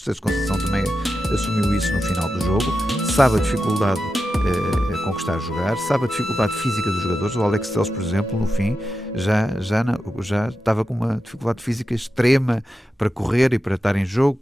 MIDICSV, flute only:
0, 0, Header, 1, 2, 480
1, 0, Start_track
1, 0, Key_signature, 3, "major"
1, 0, Tempo, 387097
1, 345, Time_signature, 4, 2, 24, 8
1, 15876, End_track
2, 0, Start_track
2, 0, Title_t, "Flute"
2, 0, Program_c, 0, 73
2, 340, Note_on_c, 0, 93, 95
2, 546, Note_off_c, 0, 93, 0
2, 584, Note_on_c, 0, 88, 90
2, 1036, Note_off_c, 0, 88, 0
2, 1067, Note_on_c, 0, 85, 90
2, 1270, Note_off_c, 0, 85, 0
2, 1304, Note_on_c, 0, 88, 90
2, 2215, Note_off_c, 0, 88, 0
2, 2265, Note_on_c, 0, 93, 101
2, 2469, Note_off_c, 0, 93, 0
2, 2511, Note_on_c, 0, 88, 81
2, 2959, Note_off_c, 0, 88, 0
2, 2982, Note_on_c, 0, 85, 80
2, 3187, Note_off_c, 0, 85, 0
2, 3222, Note_on_c, 0, 85, 101
2, 3674, Note_off_c, 0, 85, 0
2, 3700, Note_on_c, 0, 88, 83
2, 4154, Note_off_c, 0, 88, 0
2, 4183, Note_on_c, 0, 88, 95
2, 4387, Note_off_c, 0, 88, 0
2, 4421, Note_on_c, 0, 85, 105
2, 4874, Note_off_c, 0, 85, 0
2, 4907, Note_on_c, 0, 83, 93
2, 5110, Note_off_c, 0, 83, 0
2, 5144, Note_on_c, 0, 86, 94
2, 6055, Note_off_c, 0, 86, 0
2, 6107, Note_on_c, 0, 88, 96
2, 6310, Note_off_c, 0, 88, 0
2, 6344, Note_on_c, 0, 85, 78
2, 6796, Note_off_c, 0, 85, 0
2, 6824, Note_on_c, 0, 83, 83
2, 7028, Note_off_c, 0, 83, 0
2, 7070, Note_on_c, 0, 83, 92
2, 7519, Note_off_c, 0, 83, 0
2, 7547, Note_on_c, 0, 88, 86
2, 7997, Note_off_c, 0, 88, 0
2, 8024, Note_on_c, 0, 88, 96
2, 9415, Note_off_c, 0, 88, 0
2, 15876, End_track
0, 0, End_of_file